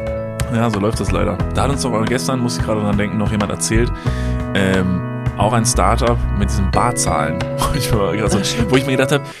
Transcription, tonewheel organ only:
Already playing: C#3 E3 A3 E4
1.38 B3 D#4 E4
4.05 A3 F#4
6.74 C#3 E3 B3 E4

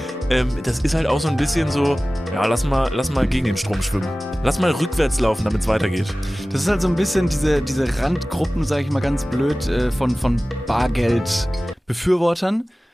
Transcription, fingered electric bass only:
0.68 C2
0.80 D2
1.39 D2
1.69 F2
3.03 E2
3.16 F2
4.33 F2
5.39 F2
5.51 F2
6.09 G2
6.39 G2
6.68 D2
7.15 C2
7.57 D2
7.86 C2
8.32 F2
9.04 D2
9.50 D2
9.92 C2
10.21 C2
10.68 D2
11.09 F2

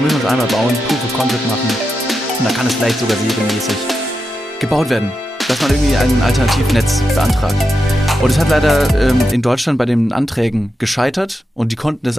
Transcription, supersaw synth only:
Already playing: C4 G4 A#4 E5 A#5
0.20 C4 G4 A#4 E5 G5
0.60 C4 G4 A#4 E5 A5
0.90 G4 E5 G5
1.20 C4 G4 A#4 E5 G5
1.49 C4 G4 A#4 E5 A#5
1.80 C4 G4 A#4 E5 G5
2.20 C4 G4 A#4 E5 A5
2.50 C4 F4 A4 E5 G5
2.80 C4 F4 A4 E5 G5
3.09 C4 F4 A4 E5 C6
3.40 C4 F4 A4 E5 G5
3.80 C4 F4 A4 E5 A5
5.69 D4 G4 B4 F#5 G5
6.00 D4 G4 B4 F#5 G5
6.29 D4 G4 B4 F#5 G5
6.60 D4 G4 B4 F#5 G5
7.00 D4 G4 B4 F#5 G5
7.29 D4 G4 B4 F#5 G5
7.60 D4 G4 B4 F#5 G5
7.89 D4 G4 B4 F#5 G5
8.20 D4 G4 B4 F#5 G5
8.60 D4 G4 B4 F#5 G5
8.89 D4 G4 B4 F#5 G5
9.20 D4 G4 B4 F#5 G5

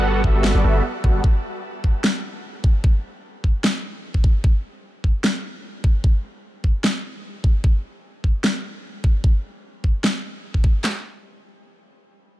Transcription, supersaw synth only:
Already playing: G3 B3 F#4 A4 F#5
0.24 F#4 E5
0.54 G3 B3 F#4 A4 D5
0.64 G3 B3 F#4 A4 E5
1.04 G3 B3 F#4 A4 F#5

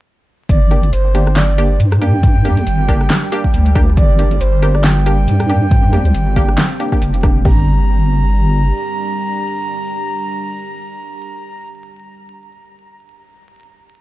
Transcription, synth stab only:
0.71 A#3 D4 G4
1.15 A#3 D4 G4
1.58 A#3 D4 G4
2.02 A#3 D4 G4
2.45 A#3 D4 G4
2.88 A#3 D4 G4
3.32 A#3 D4 G4
3.75 A#3 D4 G4
4.19 A#3 D4 G4
4.62 A#3 D4 G4
5.06 A#3 D4 G4
5.49 A#3 D4 G4
5.93 A#3 D4 G4
6.36 A#3 D4 G4
6.80 A#3 D4 G4
6.92 A#3 D4 G4
7.23 A#3 D4 G4
7.45 A#3 D4 G4

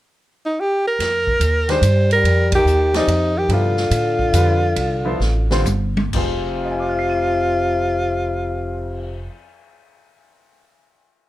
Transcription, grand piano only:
1.68 D#3 G#3 D4 G4 C5
2.93 F3 A#3 D#4 G#4 D5
3.49 C3 F3 B3 E4 G4
4.33 D3 G3 C4 F4 B4
5.05 F3 B3 E4 A4 C5
5.51 D3 G3 C4 F4 C5
6.14 F2 F3 C4 G#4 C5
6.64 D#5
6.71 G#5
6.80 D6
6.89 F6
6.99 C7
7.10 D#7

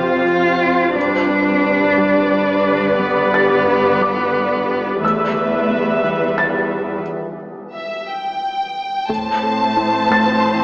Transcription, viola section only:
Already playing: C5 F5
0.96 B4 D5
5.03 B4 E5
9.10 C4 C5

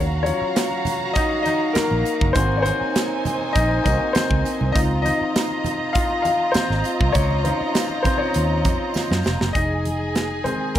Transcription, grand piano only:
0.23 F#3 C#4 F4 C#5
1.13 D#4 D#5
1.43 D#4 D#5
1.73 A#3 A#4
2.33 A#3 C4 F#4 C5
2.57 C#5
2.62 C4 C5
3.53 D#4 D#5
3.84 A#3 C4 D#4 F#4 D#5
4.13 C4 C5
4.72 C4 D#4 F4 D#5
5.02 D#4 D#5
5.93 F4 F5
6.22 F4 F5
6.52 C4 C5
7.12 C#4 C#5
7.44 D#4 F4 C5
8.03 C4 C5
8.18 C#4 C#5
9.53 D#4 D#5
10.44 D#3 G#3 C4 C5
10.74 A#4

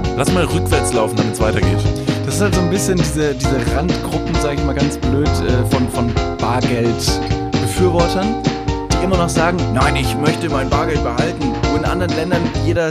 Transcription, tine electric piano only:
0.03 C#4 F#4 A#4 F#5
0.25 C#4 F#4 A#4 F#5
0.48 C#4 F#4 A#4 F#5
0.72 C#4 F#4 A#4 F#5
0.93 C#4 F#4 A#4 F#5
1.16 C#4 F#4 A#4 F#5
1.39 C#4 F#4 A#4 F#5
1.62 G#2 C4 D#4 G#4 D#5
1.84 C4 D#4 G#4 D#5
2.07 C4 D#4 G#4 D#5
2.30 C4 D#4 G#4 D#5
2.52 C4 D#4 G#4 D#5
2.75 C4 D#4 G#4 D#5
2.99 C5
3.21 D#5
3.44 A#2 D4 F4 A#4 F5
3.66 D4 F4 A#4 F5
3.88 D4 F4 A#4 F5
4.12 D4 F4 A#4 F5
4.34 D4 F4 A#4 F5
4.57 D4 F4 A#4 F5
4.79 D4 F4 A#4 F5
5.02 D4 F4 A#4 F5
5.24 C4 F4 G#4 F5
5.47 C4 F4 G#4 C5
5.70 C4 F4 G#4 F5
5.93 C4 F4 G#4 F5
6.16 C4 F4 G#4 F5
6.39 C4 F4 G#4 F5
6.61 C4 F4 G#4 F5
6.84 C4 F4 G#4 F5
7.07 G2 D4 G4 A#4 G5
7.30 D4 G4 A#4 G5
7.53 D4 G4 A#4 G5
7.76 D4 G4 A#4 G5
7.98 D4 G4 A#4 G5
8.21 D4 G4 A#4 G5
8.43 D4 G4 A#4 G5
8.67 D4 G4 A#4 A#5
8.90 A2 C4 F4 A4 F5
9.12 C4 F4 A4 F5
9.35 C4 F4 A4 F5
9.59 C4 F4 A4 F5
9.81 C4 F4 A4 F5
10.04 C4 F4 A4 G5
10.27 C4 F4 A4 F5
10.50 C4 F4 A4 F5
10.73 A#2 D4 F4 A#4 F5
10.95 D4 F4 A#4 F5
11.18 D4 F4 A#4 F5
11.40 D4 F4 A#4 G#5
11.63 D4 F4 A#4 F5
11.86 D4 F4 A#4 F5
12.08 D4 F4 A#4 F5
12.32 D4 F4 A#4 F5 A#5
12.54 G#2 C4 D#4 G#4 D#5

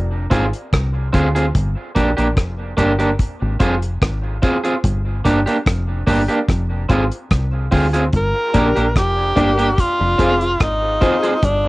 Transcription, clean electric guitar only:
0.30 C4 F4 G#4
1.13 C4 F4 G#4
1.35 C4 F4 G#4
1.95 A#3 D4 G4
2.17 A#3 D4 G4
2.77 A#3 D4 G4
2.99 A#3 D4 G4
3.60 C4 F4 G#4
4.42 C4 F4 G#4
4.64 C4 F4 G#4
5.25 A#3 D4 G4
5.46 A#3 D4 G4
6.07 A#3 D4 G4
6.29 A#3 D4 G4
6.89 C4 F4 G#4
7.71 C4 F4 G#4
7.93 C4 F4 G#4
8.54 A#3 D4 G4
8.76 A#3 D4 G4
9.36 A#3 D4 G4
9.58 A#3 D4 G4
10.18 C4 F4 G#4
11.01 C4 F4 G#4
11.23 C4 F4 G#4

